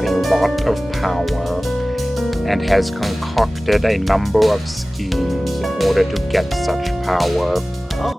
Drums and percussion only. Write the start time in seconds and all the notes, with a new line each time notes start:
0.07 closed hi-hat
0.24 closed hi-hat
0.42 closed hi-hat
0.58 kick, closed hi-hat
0.76 closed hi-hat
0.94 kick, closed hi-hat
1.28 kick, closed hi-hat
1.46 closed hi-hat
1.63 closed hi-hat
1.98 closed hi-hat
2.16 closed hi-hat
2.33 kick, closed hi-hat
2.68 kick, closed hi-hat
2.86 closed hi-hat
3.03 snare, closed hi-hat
3.21 closed hi-hat
3.38 kick, closed hi-hat
3.55 closed hi-hat
3.72 kick, closed hi-hat
3.90 closed hi-hat
4.07 kick, closed hi-hat
4.25 closed hi-hat
4.42 snare, closed hi-hat
4.60 closed hi-hat
4.77 closed hi-hat
4.95 closed hi-hat
5.12 kick, closed hi-hat
5.30 closed hi-hat
5.47 closed hi-hat
5.64 closed hi-hat
5.81 snare, closed hi-hat
6.16 kick, closed hi-hat
6.33 snare, closed hi-hat
6.51 kick, closed hi-hat
6.69 closed hi-hat
6.85 kick, closed hi-hat
7.04 closed hi-hat
7.20 snare, closed hi-hat
7.38 closed hi-hat
7.56 closed hi-hat
7.74 closed hi-hat
7.90 kick, closed hi-hat
8.08 closed hi-hat